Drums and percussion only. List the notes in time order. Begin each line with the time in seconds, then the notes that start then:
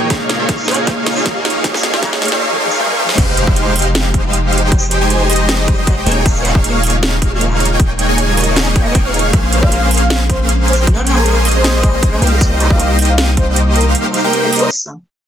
0.10 kick, snare, closed hi-hat
0.29 snare, closed hi-hat
0.49 kick, snare, closed hi-hat
0.68 snare, closed hi-hat
0.71 closed hi-hat
0.74 closed hi-hat
0.87 kick, snare, closed hi-hat
1.06 snare, closed hi-hat
1.26 kick, snare, closed hi-hat
1.45 snare, closed hi-hat
1.50 closed hi-hat
1.64 kick, snare, closed hi-hat
1.74 snare
1.83 snare, closed hi-hat
1.94 snare
2.03 kick, snare, closed hi-hat
2.13 snare
2.22 snare, closed hi-hat
2.25 closed hi-hat
2.28 snare, closed hi-hat
2.90 high tom
2.99 mid tom
3.09 snare
3.18 kick, closed hi-hat, crash
3.37 closed hi-hat
3.47 kick
3.56 closed hi-hat
3.76 closed hi-hat, open hi-hat
3.82 closed hi-hat
3.95 snare, closed hi-hat
4.14 kick, closed hi-hat
4.33 closed hi-hat
4.53 closed hi-hat
4.58 closed hi-hat
4.72 kick, closed hi-hat
4.91 closed hi-hat
5.10 closed hi-hat
5.30 closed hi-hat, open hi-hat
5.36 closed hi-hat
5.49 snare, closed hi-hat
5.68 kick, closed hi-hat
5.87 kick, closed hi-hat
6.06 closed hi-hat
6.12 closed hi-hat
6.26 kick, closed hi-hat
6.45 closed hi-hat
6.55 kick
6.64 closed hi-hat
6.83 closed hi-hat, open hi-hat
6.90 closed hi-hat
7.03 snare, closed hi-hat
7.22 kick, closed hi-hat
7.41 closed hi-hat
7.60 closed hi-hat
7.65 closed hi-hat
7.80 kick, closed hi-hat
7.99 closed hi-hat
8.18 closed hi-hat
8.37 closed hi-hat, open hi-hat
8.44 closed hi-hat
8.56 snare, closed hi-hat
8.76 kick, closed hi-hat
8.95 kick, closed hi-hat
9.14 closed hi-hat
9.19 closed hi-hat
9.33 kick, closed hi-hat
9.53 closed hi-hat
9.63 kick
9.72 closed hi-hat
9.91 closed hi-hat, open hi-hat
9.97 closed hi-hat
10.10 snare, closed hi-hat
10.30 kick, closed hi-hat
10.49 closed hi-hat
10.68 closed hi-hat
10.73 closed hi-hat
10.87 kick, closed hi-hat
11.07 closed hi-hat
11.26 closed hi-hat
11.45 closed hi-hat, open hi-hat
11.51 closed hi-hat
11.64 snare, closed hi-hat
11.83 kick, closed hi-hat
12.03 kick, closed hi-hat
12.22 closed hi-hat
12.27 closed hi-hat
12.41 kick, closed hi-hat
12.60 closed hi-hat
12.70 kick
12.80 closed hi-hat
12.99 closed hi-hat, open hi-hat
13.05 closed hi-hat
13.18 snare, closed hi-hat
13.37 kick, closed hi-hat
13.56 closed hi-hat
13.76 closed hi-hat
13.81 closed hi-hat
13.95 closed hi-hat
14.14 closed hi-hat
14.33 closed hi-hat
14.53 closed hi-hat, open hi-hat
14.59 closed hi-hat